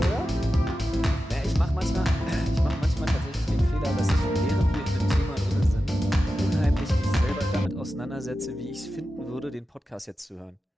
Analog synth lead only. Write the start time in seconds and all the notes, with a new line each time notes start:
0.04 G4
0.54 G4
0.69 F4
0.80 E4
3.60 F4
3.86 G4
4.11 A#4
4.36 A#4
6.90 C5
7.66 A#4
7.80 A4
8.17 G4
8.68 G4
8.82 F4
8.93 E4